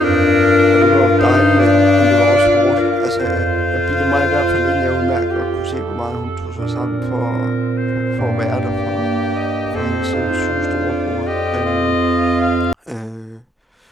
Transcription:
X:1
M:4/4
L:1/8
Q:1/4=77
K:Fmix
V:1 name="Clarinet"
B3 c d3 B | c6 z2 | B3 c d3 e | c3 d e3 f |]
V:2 name="Tenor saxophone"
D2 F E D3 z | F6- F z | z4 G4 | A F3 G F3 |]
V:3 name="Alto saxophone"
F4 F4 | F2 F3 G A2 | D C3 B,2 B,2 | C E D2 C4 |]
V:4 name="Bass clarinet" clef=bass
G,,8 | F,,6- F,, z | B,,4 G,,4 | F,,8 |]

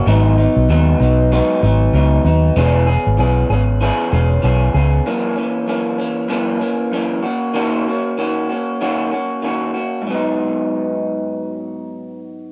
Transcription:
X:1
M:4/4
L:1/16
Q:"Swing 16ths" 1/4=96
K:G#m
V:1 name="Clean electric guitar"
[G,,F,B,D]2 [F,B,D]2 [G,,F,B,D]2 [F,B,D]2 [G,,F,B,D]2 [F,B,D]2 [G,,F,B,D]2 [F,B,D]2 | [E,B,CG]2 [B,CG]2 [E,B,CG]2 [B,CG]2 [E,B,CG]2 [B,CG]2 [E,B,CG]2 [B,CG]2 | [F,,E,A,C]2 [E,A,C]2 [F,,E,A,C]2 [E,A,C]2 [F,,E,A,C]2 [E,A,C]2 [F,,E,A,C]2 [A,CF]2 | [D,A,CF]2 [A,CF]2 [D,A,CF]2 [A,CF]2 [D,A,CF]2 [A,CF]2 [D,A,CF]2 [A,CF]2 |
[G,,F,B,D]16 |]
V:2 name="Fingered electric bass" clef=bass
G,,,3 B,,, D,,2 B,,,3 z G,,,2 C,,2 D,,2 | E,,,3 G,,, B,,,2 G,,,3 z E,,,2 B,,,2 C,,2 | z16 | z16 |
z16 |]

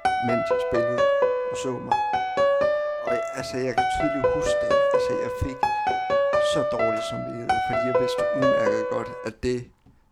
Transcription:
X:1
M:4/4
L:1/8
Q:1/4=129
K:Bdor
V:1 name="Grand piano"
f e B d c B3 | g f c d2 e3 | f e B d c B3 | g f c d2 e3 |
f e B d c B3 |]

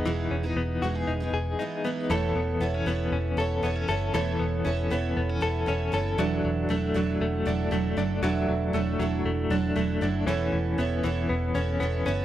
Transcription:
X:1
M:4/4
L:1/16
Q:1/4=117
K:Alyd
V:1 name="Twelve-string acoustic guitar"
[E,G,B,D]3 [G,B,D]3 [E,G,B,D]3 [G,B,D]3 [E,G,B,D]2 [E,G,B,D]2 | [E,A,B,EAc]4 [B,EAc]2 [B,EAc]4 [B,EAc]2 [B,EAc]2 [B,EAc]2 | [E,A,B,EAc]4 [B,EAc]2 [B,EAc]4 [B,EAc]2 [B,EAc]2 [B,EAc]2 | [E,F,=DEA]4 [F,DEA]2 [F,DEA]4 [F,DEA]2 [F,DEA]2 [F,DEA]2 |
[E,F,=DEA]4 [F,DEA]2 [F,DEA]4 [F,DEA]2 [F,DEA]2 [F,DEA]2 | [E,A,B,EAc]4 [B,EAc]2 [B,EAc]4 [B,EAc]2 [B,EAc]2 [B,EAc]2 |]
V:2 name="Clean electric guitar"
[E,B,DG]2 C D B,2 F G D2 G2 D2 B,2 | [E,A]2 B,2 B, C B,2 C2 A2 B, C A2 | [E,A]2 B,2 C2 B,2 B, C A2 C2 A2 | [F,=D]2 F,2 A,2 F,2 A,2 D2 A,2 D2 |
[F,=D]2 F,2 A,2 F,2 A,2 D2 A,2 D2 | [E,C]2 E,2 B,2 E,2 B,2 C2 B,2 C2 |]
V:3 name="Picked electric bass" clef=bass
E,,,2 E,,,2 E,,,2 E,,,2 E,,,2 E,,,2 z4 | E,,,2 E,,,2 E,,,2 E,,,2 E,,,2 E,,,2 E,,,2 F,,,2 | E,,,2 E,,,2 E,,,2 E,,,2 E,,,2 E,,,2 E,,,2 F,,,2 | E,,,2 E,,,2 E,,,2 E,,,2 E,,,2 E,,,2 E,,,2 F,,,2 |
E,,,2 E,,,2 E,,,2 E,,,2 E,,,2 E,,,2 E,,,2 F,,,2 | E,,,2 E,,,2 E,,,2 E,,,2 E,,,2 E,,,2 E,,,2 F,,,2 |]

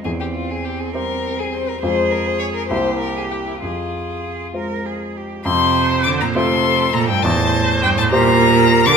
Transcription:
X:1
M:6/8
L:1/16
Q:3/8=68
K:Fm
V:1 name="Viola"
z12 | z12 | z12 | [K:F] c6 A6 |
c6 B6 |]
V:2 name="Violin"
A G F A G A B3 A c B | c2 B c d B c2 B A G =E | F6 z6 | [K:F] c'4 d' b c'4 b g |
a4 g a b4- b d' |]
V:3 name="Grand piano"
=E,,6 [G,Gc]6 | [F,,A,Fc]6 [C,,B,=Ec]6 | F,,6 [A,Fc]6 | [K:F] F,,6 [A,Fc]6 |
E,,6 [G,Gc]6 |]
V:4 name="Cello" clef=bass
C12 | A6 G6 | A6 B2 A2 G2 | [K:F] C,4 D, B,, C,4 B,, G,, |
A,,4 G,, A,, B,,4- B,, D, |]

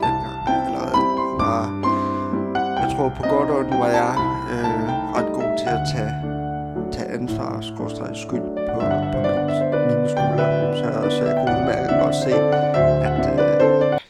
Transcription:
X:1
M:3/4
L:1/16
Q:1/4=131
K:G
V:1 name="Grand piano"
a4 g4 b2 c'2 | d'4 c'6 f2 | g4 _e4 g2 a2 | b4 a2 g2 _e2 =e2 |
f12- | f8 z2 d f | e f e c d f e c [Bd]4 | [dg]2 [Be]6 [Bd]2 e g |
[df]4 e f e c [Ad]2 f d | [ce]3 f e c [Bd]2 [Ac]2 d f |]
V:2 name="Grand piano"
C,,4 [CE]4 [G,CE]4 | G,,4 [CE]4 [G,CE]4 | C,,4 [C_E]4 [G,CE]4 | C,,4 [A,_E]4 [G,A,E]4 |
D,,4 [A,D]4 [F,A,D]4 | A,,4 [A,D]4 [F,A,D]4 | [G,,,G,,]4 [D,B,D]4 [D,B,D]4 | [D,,,D,,]4 [D,B,D]4 [D,B,D]4 |
[A,,,,A,,,]4 [D,CD]4 [D,CD]4 | [D,,,D,,]4 [D,CD]4 [D,CD]4 |]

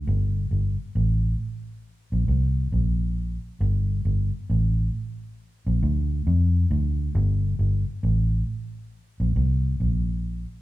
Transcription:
X:1
M:4/4
L:1/16
Q:"Swing 16ths" 1/4=68
K:Gm
V:1 name="Fingered electric bass" clef=bass
G,,,2 G,,, z A,,,2 z3 B,,, C,,2 B,,,3 z | G,,,2 G,,, z A,,,2 z3 B,,, D,,2 F,,2 D,,2 | G,,,2 G,,, z A,,,2 z3 B,,, C,,2 B,,,3 z |]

